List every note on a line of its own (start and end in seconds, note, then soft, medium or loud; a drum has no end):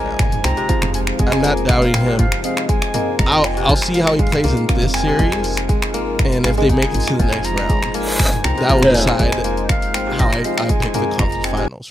0.00 0.37 G#1 loud
0.00 0.62 F3 loud
0.00 1.18 G#3 loud
0.00 11.68 G#3 medium
0.00 1.44 A#3 loud
0.00 0.24 C4 medium
0.00 0.66 C4 medium
0.00 11.68 D#4 medium
0.00 0.66 F4 medium
0.00 11.68 F4 medium
0.00 0.66 G#4 medium
0.00 3.18 C5 medium
0.00 0.66 D#5 medium
0.00 0.46 G#5 loud
0.00 sub drop medium
0.19 finger snap medium
0.19 kick loud
0.19 closed hi-hat medium
0.19 mid tom medium
0.32 closed hi-hat soft
0.32 mid tom medium
0.44 0.52 C2 medium
0.44 1.94 C4 medium
0.44 0.94 A#5 loud
0.44 finger snap medium
0.44 open hi-hat medium
0.57 2.06 C3 medium
0.57 closed hi-hat soft
0.69 2.12 F3 loud
0.69 1.16 C4 loud
0.69 1.16 F4 loud
0.69 1.16 G#4 medium
0.69 1.16 F5 loud
0.69 kick loud
0.69 closed hi-hat medium
0.82 1.12 F1 medium
0.82 finger snap medium
0.82 closed hi-hat soft
0.82 mid tom medium
0.94 1.00 G#5 loud
0.94 open hi-hat medium
1.07 finger snap medium
1.19 1.96 F1 loud
1.19 2.68 G#3 loud
1.19 2.41 C4 loud
1.19 2.41 F4 medium
1.19 2.41 G#4 medium
1.19 2.41 D#5 loud
1.19 1.66 G#5 loud
1.19 kick loud
1.19 closed hi-hat medium
1.32 finger snap medium
1.32 closed hi-hat soft
1.44 2.94 A#3 loud
1.44 open hi-hat loud
1.57 closed hi-hat soft
1.69 2.16 F5 medium
1.69 finger snap medium
1.69 kick loud
1.69 closed hi-hat medium
1.82 open hi-hat medium
1.94 2.37 G#1 loud
1.94 3.44 C4 medium
1.94 finger snap loud
1.94 open hi-hat medium
2.07 3.56 C3 medium
2.19 3.62 F3 loud
2.19 2.42 F5 loud
2.19 kick loud
2.19 closed hi-hat medium
2.19 mid tom medium
2.32 finger snap loud
2.32 closed hi-hat soft
2.44 2.91 C4 medium
2.44 2.91 F4 medium
2.44 2.91 G#4 medium
2.44 2.91 D#5 loud
2.44 2.68 F5 medium
2.44 open hi-hat medium
2.57 finger snap medium
2.57 closed hi-hat soft
2.69 4.18 G#3 loud
2.69 3.16 G#5 loud
2.69 kick loud
2.69 closed hi-hat medium
2.82 finger snap medium
2.82 closed hi-hat soft
2.94 4.43 A#3 loud
2.94 3.10 C4 loud
2.94 3.10 F4 medium
2.94 3.10 G#4 medium
2.94 3.10 D#5 loud
2.94 mid tom medium
2.94 open hi-hat medium
3.19 3.96 F1 loud
3.19 4.66 C4 medium
3.19 4.66 F4 medium
3.19 4.66 G#4 medium
3.19 7.18 A#4 medium
3.19 4.66 D#5 loud
3.19 3.46 A#5 loud
3.19 finger snap medium
3.19 kick loud
3.19 closed hi-hat medium
3.32 closed hi-hat soft
3.44 4.93 C4 medium
3.44 3.94 G#5 loud
3.44 finger snap loud
3.44 open hi-hat medium
3.57 5.06 C3 medium
3.57 closed hi-hat soft
3.69 5.12 F3 loud
3.69 kick loud
3.69 closed hi-hat medium
3.82 finger snap loud
3.82 closed hi-hat soft
3.94 4.37 G#1 loud
3.94 4.00 F5 medium
3.94 open hi-hat medium
4.07 finger snap medium
4.19 5.68 G#3 loud
4.19 4.64 F5 medium
4.19 kick loud
4.19 closed hi-hat medium
4.19 mid tom medium
4.32 finger snap loud
4.32 closed hi-hat soft
4.32 mid tom medium
4.44 4.52 C2 medium
4.44 5.93 A#3 loud
4.44 open hi-hat medium
4.57 closed hi-hat soft
4.69 5.16 C4 loud
4.69 5.16 F4 loud
4.69 5.16 G#4 loud
4.69 5.16 F5 loud
4.69 finger snap medium
4.69 kick loud
4.69 closed hi-hat medium
4.82 5.12 F1 medium
4.82 closed hi-hat soft
4.82 mid tom medium
4.94 6.74 C4 medium
4.94 5.90 G#5 loud
4.94 finger snap medium
4.94 open hi-hat medium
5.07 7.41 C3 medium
5.19 5.95 F1 loud
5.19 7.18 F3 loud
5.19 6.41 C4 loud
5.19 6.41 F4 medium
5.19 6.41 G#4 medium
5.19 6.41 D#5 loud
5.19 kick loud
5.19 closed hi-hat medium
5.32 finger snap medium
5.32 closed hi-hat soft
5.44 open hi-hat medium
5.57 finger snap medium
5.57 closed hi-hat soft
5.69 6.43 G#3 loud
5.69 kick loud
5.69 closed hi-hat medium
5.82 finger snap loud
5.82 open hi-hat medium
5.94 6.37 G#1 loud
5.94 7.87 A#3 loud
5.94 open hi-hat medium
6.19 finger snap medium
6.19 kick loud
6.19 closed hi-hat medium
6.19 mid tom medium
6.32 closed hi-hat soft
6.44 6.87 G#1 medium
6.44 6.57 G#3 medium
6.44 6.51 F5 medium
6.44 finger snap loud
6.44 open hi-hat medium
6.57 7.68 G#3 loud
6.57 7.16 C4 medium
6.57 7.16 F4 medium
6.57 7.16 G#4 medium
6.57 7.16 D#5 medium
6.57 closed hi-hat soft
6.69 8.32 D#4 loud
6.69 7.16 G#5 loud
6.69 kick loud
6.69 closed hi-hat medium
6.82 finger snap medium
6.82 closed hi-hat soft
6.94 7.02 G#1 medium
6.94 mid tom medium
6.94 open hi-hat medium
7.08 finger snap medium
7.19 7.96 F1 loud
7.19 8.62 F3 loud
7.19 8.66 C4 medium
7.19 8.66 F4 medium
7.19 8.66 G#4 medium
7.19 11.18 C5 medium
7.19 8.66 D#5 loud
7.19 7.46 G#5 loud
7.19 kick loud
7.19 closed hi-hat medium
7.33 finger snap medium
7.33 closed hi-hat soft
7.45 7.97 A#5 loud
7.45 open hi-hat medium
7.58 finger snap medium
7.58 closed hi-hat soft
7.69 9.18 G#3 loud
7.69 kick loud
7.69 closed hi-hat medium
7.83 finger snap loud
7.83 closed hi-hat soft
7.94 8.37 G#1 medium
7.94 9.44 A#3 loud
7.94 8.46 G#5 loud
7.94 open hi-hat medium
8.19 finger snap medium
8.19 kick loud
8.19 closed hi-hat medium
8.19 mid tom medium
8.32 closed hi-hat soft
8.32 mid tom loud
8.44 8.53 C2 medium
8.44 9.94 C4 medium
8.44 8.96 A#5 loud
8.44 finger snap medium
8.44 open hi-hat medium
8.58 10.06 C3 medium
8.58 closed hi-hat soft
8.69 10.12 F3 loud
8.69 9.17 C4 loud
8.69 9.17 F4 medium
8.69 9.17 G#4 medium
8.69 9.17 F5 loud
8.69 kick loud
8.69 closed hi-hat medium
8.83 9.12 F1 medium
8.83 finger snap medium
8.83 closed hi-hat soft
8.83 mid tom medium
8.94 9.20 G#5 loud
8.94 open hi-hat medium
9.07 finger snap medium
9.19 9.96 F1 loud
9.19 10.68 G#3 loud
9.19 10.42 C4 loud
9.19 10.42 F4 medium
9.19 10.42 G#4 medium
9.19 10.42 D#5 loud
9.19 9.66 G#5 loud
9.19 kick loud
9.19 closed hi-hat medium
9.32 finger snap medium
9.32 closed hi-hat soft
9.44 10.94 A#3 loud
9.44 open hi-hat medium
9.57 closed hi-hat soft
9.69 10.21 F5 loud
9.69 finger snap medium
9.69 kick loud
9.69 closed hi-hat medium
9.82 open hi-hat medium
9.94 10.37 G#1 loud
9.94 11.44 C4 medium
9.94 finger snap medium
9.94 open hi-hat medium
10.07 11.56 C3 medium
10.19 11.62 F3 loud
10.19 10.47 D#5 loud
10.19 kick loud
10.19 closed hi-hat medium
10.19 mid tom loud
10.33 finger snap medium
10.33 closed hi-hat soft
10.44 10.92 C4 medium
10.44 10.91 F4 medium
10.44 10.92 G#4 medium
10.44 10.91 D#5 loud
10.44 10.71 F5 medium
10.44 open hi-hat medium
10.58 finger snap medium
10.58 closed hi-hat soft
10.69 11.68 G#3 loud
10.69 11.21 G#5 loud
10.69 kick loud
10.69 closed hi-hat medium
10.82 finger snap medium
10.82 closed hi-hat soft
10.94 11.68 A#3 loud
10.94 11.10 C4 loud
10.94 11.10 F4 medium
10.94 11.10 G#4 medium
10.94 11.10 D#5 loud
10.94 mid tom medium
10.94 open hi-hat medium
11.19 11.68 F1 loud
11.19 11.68 C4 medium
11.19 11.68 F4 medium
11.19 11.68 G#4 medium
11.19 11.68 D#5 medium
11.19 11.68 D#5 loud
11.19 11.46 A#5 loud
11.19 finger snap medium
11.19 kick loud
11.19 closed hi-hat medium
11.32 closed hi-hat soft
11.44 11.68 C4 medium
11.44 11.68 G#5 loud
11.44 finger snap medium
11.44 open hi-hat medium
11.57 11.68 C3 medium
11.57 closed hi-hat soft